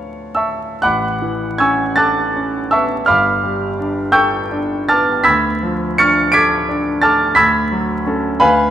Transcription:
0.00 0.78 D2 soft
0.00 0.78 F3 soft
0.00 0.79 A3 soft
0.00 0.79 D4 soft
0.00 0.80 F4 soft
0.00 0.35 C#5 medium
0.00 0.35 F5 medium
0.00 0.34 A5 medium
0.00 0.35 C#6 medium
0.35 0.80 E5 medium
0.35 0.79 A5 medium
0.35 0.80 C#6 medium
0.35 0.82 E6 medium
0.82 3.04 A1 medium
0.82 1.56 F#5 medium
0.82 1.56 B5 medium
0.82 1.56 D6 medium
0.82 1.59 F#6 loud
1.22 1.83 E3 soft
1.58 2.21 C#4 medium
1.58 1.95 G#5 medium
1.58 1.95 C#6 medium
1.58 1.95 E6 medium
1.58 1.97 G#6 loud
1.96 2.58 A4 medium
1.96 2.68 A5 medium
1.96 2.68 D6 medium
1.96 2.68 F#6 medium
1.96 2.71 A6 loud
2.36 2.94 C#4 soft
2.71 3.09 B3 soft
2.71 3.05 E5 medium
2.71 3.05 A5 medium
2.71 3.06 C#6 medium
2.71 3.07 E6 medium
3.06 5.23 G1 medium
3.06 4.11 F5 medium
3.06 4.11 B5 medium
3.06 4.11 D6 medium
3.06 4.14 F6 loud
3.44 4.01 G3 soft
3.79 4.38 D4 medium
4.12 4.74 A4 medium
4.12 4.84 G5 medium
4.12 4.85 C#6 medium
4.12 4.84 E6 medium
4.12 4.88 G6 loud
4.52 5.11 D4 medium
4.89 5.27 B3 medium
4.89 5.23 A5 medium
4.89 5.23 D6 medium
4.89 5.23 F6 medium
4.89 5.26 A6 loud
5.24 7.34 D2 medium
5.24 5.95 B5 medium
5.24 5.94 E6 medium
5.24 5.94 G#6 medium
5.24 5.98 B6 loud
5.63 6.20 F3 soft
5.98 6.55 D4 medium
5.98 6.32 C#6 medium
5.98 6.32 F6 medium
5.98 6.32 A6 medium
5.98 6.34 C#7 loud
6.32 6.90 A4 medium
6.32 6.99 D6 loud
6.32 6.99 G#6 loud
6.32 6.99 B6 loud
6.32 7.02 D7 loud
6.69 7.24 D4 medium
7.02 7.39 A3 medium
7.02 7.36 A5 medium
7.02 7.36 D6 medium
7.02 7.36 F6 medium
7.02 7.38 A6 loud
7.35 8.38 D2 medium
7.35 8.36 B5 medium
7.35 8.37 E6 medium
7.35 8.37 G#6 loud
7.35 8.40 B6 loud
7.71 8.27 F#3 medium
8.07 8.38 C#4 medium
8.07 8.38 A4 medium
8.40 8.71 D2 medium
8.40 8.71 B4 medium
8.40 8.71 F5 medium
8.40 8.71 G#5 medium
8.40 8.71 B5 loud

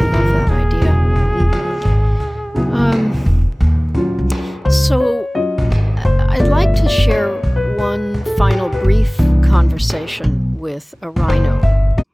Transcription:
0.00 0.09 G#1 medium
0.00 0.54 C3 medium
0.00 0.55 F3 medium
0.00 0.55 A#3 medium
0.00 0.56 D#4 medium
0.00 0.56 G#4 medium
0.00 0.51 A#4 loud
0.00 cajon bass loud
0.12 0.39 G1 medium
0.12 cajon slap loud
0.47 0.74 D#1 medium
0.47 2.92 G#4 medium
0.47 cajon bass medium
0.80 1.26 E1 loud
0.80 1.83 C#3 medium
0.80 1.84 F#3 medium
0.80 1.84 B3 medium
0.80 1.84 E4 medium
0.80 1.85 G#4 medium
0.80 cajon bass loud
1.16 cajon bass medium
1.40 1.49 E1 medium
1.53 cajon slap loud
1.85 2.13 G#1 medium
1.85 cajon bass medium
2.20 cajon bass medium
2.20 cajon slap soft
2.43 cajon slap soft
2.55 3.33 C#3 medium
2.55 3.34 F#3 medium
2.55 3.34 B3 medium
2.55 3.34 E4 medium
2.55 3.35 G#4 medium
2.55 cajon bass medium
2.79 2.88 F#1 medium
2.92 cajon slap loud
3.14 cajon bass medium
3.25 3.44 E1 medium
3.25 cajon slap soft
3.49 cajon slap soft
3.61 4.05 D#2 loud
3.61 cajon bass medium
3.95 4.46 F#3 medium
3.95 4.46 C#4 soft
3.95 4.46 F4 medium
3.95 cajon bass medium
4.19 4.28 C2 medium
4.32 cajon slap loud
4.65 4.92 C#2 loud
4.65 5.01 C5 medium
4.65 cajon slap soft
5.00 5.36 C#5 medium
5.00 cajon slap soft
5.34 5.66 F#3 soft
5.34 5.67 C#4 soft
5.34 5.67 F4 soft
5.34 6.07 D#5 medium
5.34 cajon slap soft
5.58 5.68 A#1 medium
5.58 cajon bass loud
5.70 5.97 G#1 medium
5.70 cajon slap loud
6.05 6.32 F#1 medium
6.05 6.41 C5 medium
6.05 cajon bass medium
6.39 6.84 G1 loud
6.39 7.40 A3 medium
6.39 7.41 B3 soft
6.39 7.41 F4 medium
6.39 6.64 D5 loud
6.39 cajon bass loud
6.63 6.85 E5 medium
6.74 cajon bass medium
6.86 7.08 D5 loud
6.98 7.07 G1 medium
7.09 7.57 C#5 medium
7.09 cajon slap loud
7.43 7.71 B1 medium
7.43 cajon bass medium
7.56 7.78 B4 medium
7.78 8.27 B4 medium
7.78 cajon bass medium
7.78 cajon slap soft
8.14 cajon bass medium
8.26 8.48 A4 medium
8.38 8.47 A1 medium
8.50 8.74 G4 medium
8.50 cajon slap loud
8.72 9.39 B4 medium
8.72 cajon bass medium
8.84 9.02 G1 medium
8.84 cajon slap soft
9.19 9.64 C2 loud
9.19 9.69 E3 medium
9.19 9.70 B3 soft
9.19 9.70 D4 medium
9.19 cajon bass loud
9.53 cajon bass medium
9.77 9.86 A1 medium
9.90 cajon slap loud
10.23 10.51 B1 loud
10.23 cajon slap soft
10.59 cajon slap soft
10.94 cajon slap soft
11.16 11.26 G1 medium
11.16 cajon bass loud
11.28 11.55 F#1 medium
11.28 11.61 C5 medium
11.28 cajon slap loud
11.63 11.90 G1 medium
11.63 11.96 E5 medium
11.63 cajon bass medium
11.97 12.04 G#1 loud
11.97 12.04 F#3 medium
11.97 12.04 A#3 medium
11.97 12.04 B3 medium
11.97 12.04 D#5 medium
11.97 cajon bass loud

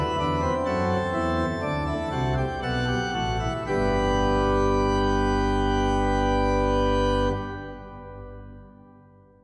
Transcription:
0.00 0.16 E4 medium
0.00 0.53 B4 medium
0.20 0.49 E2 medium
0.20 0.48 E3 medium
0.20 0.40 D4 medium
0.42 1.45 C4 medium
0.66 0.95 F#2 medium
0.66 0.95 F#3 medium
0.66 2.35 A4 medium
1.13 1.44 E2 medium
1.13 1.43 E3 medium
1.62 1.93 D2 medium
1.62 1.93 D3 medium
1.62 1.84 D4 medium
1.87 2.08 E4 medium
2.12 2.43 C2 medium
2.12 2.43 C3 medium
2.12 2.33 F#4 medium
2.38 2.59 G4 medium
2.62 2.95 B1 medium
2.62 2.95 B2 medium
2.62 2.85 A4 medium
2.62 3.52 F#5 medium
2.88 3.10 G4 medium
3.14 3.47 A1 medium
3.14 3.47 A2 medium
3.14 3.37 F#4 medium
3.40 3.63 E4 medium
3.67 7.28 G1 medium
3.67 7.28 G2 medium
3.67 7.31 G3 medium
3.67 7.31 B3 medium
3.67 7.28 G4 medium
3.67 7.28 B4 medium

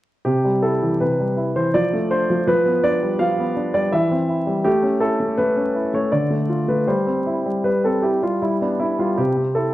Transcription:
0.25 0.99 C3 soft
0.25 0.63 G4 medium
0.45 0.75 G3 soft
0.62 0.93 E4 soft
0.62 1.00 A4 soft
0.82 1.12 E3 soft
1.00 1.72 C3 soft
1.00 1.55 B4 medium
1.20 1.48 G3 soft
1.37 1.66 E4 soft
1.56 1.74 E3 soft
1.56 1.74 C5 medium
1.74 2.28 F3 soft
1.74 2.11 D5 medium
1.93 2.22 A3 soft
2.11 2.40 D4 soft
2.11 2.47 C5 medium
2.30 2.46 F3 soft
2.47 3.18 F3 soft
2.47 2.84 B4 medium
2.66 2.95 B3 soft
2.84 3.13 D4 soft
2.84 3.20 D5 medium
3.03 3.31 G3 soft
3.19 3.91 F3 soft
3.19 3.74 F5 medium
3.38 3.67 B3 soft
3.56 3.85 D4 soft
3.74 3.93 G3 soft
3.74 3.93 D5 medium
3.92 4.63 E3 soft
3.92 4.65 E5 medium
4.11 4.40 C4 soft
4.29 4.58 E4 soft
4.47 4.65 G3 soft
4.65 5.18 A3 medium
4.65 5.01 G4 medium
4.83 5.12 C#4 soft
5.00 5.30 E4 soft
5.00 5.37 A4 medium
5.20 5.37 A3 soft
5.38 5.92 A3 soft
5.38 5.93 B4 medium
5.57 5.86 C#4 soft
5.75 6.05 E4 soft
5.94 6.12 A3 soft
5.94 6.13 C#5 medium
6.12 6.86 D3 soft
6.12 6.69 D5 medium
6.30 6.61 A3 soft
6.49 6.80 F4 soft
6.68 6.88 A3 soft
6.68 6.88 B4 medium
6.87 7.44 G3 soft
6.87 7.65 C5 soft
7.07 7.38 C4 soft
7.26 7.57 E4 soft
7.46 7.63 G3 soft
7.64 8.21 G3 soft
7.64 7.84 B4 soft
7.84 8.15 C4 soft
7.84 8.04 A4 soft
8.03 8.34 E4 soft
8.03 8.22 G4 soft
8.23 8.40 G3 soft
8.23 8.42 F4 soft
8.42 8.97 G3 soft
8.42 8.61 E4 soft
8.61 8.91 B3 soft
8.61 8.79 D4 soft
8.79 9.10 D4 soft
8.79 8.99 E4 medium
8.99 9.18 G3 soft
8.99 9.18 F4 soft
9.17 9.74 C3 soft
9.17 9.55 G4 medium
9.36 9.66 C4 soft
9.55 9.74 E4 soft
9.55 9.74 A4 medium

